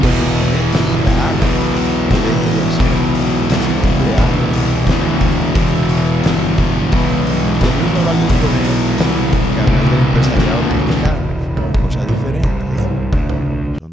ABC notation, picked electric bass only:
X:1
M:4/4
L:1/8
Q:1/4=87
K:Clyd
V:1 name="Picked electric bass" clef=bass
E,,,2 G,,,2 B,,,2 A,,,2 | B,,,2 C,,2 D,, C,, D,,2 | E,,,2 G,,,2 B,,,2 A,,,2 | B,,,2 C,,2 D,, C,, D,,2 |
E,,,2 B,,,2 C,,2 D,,2 |]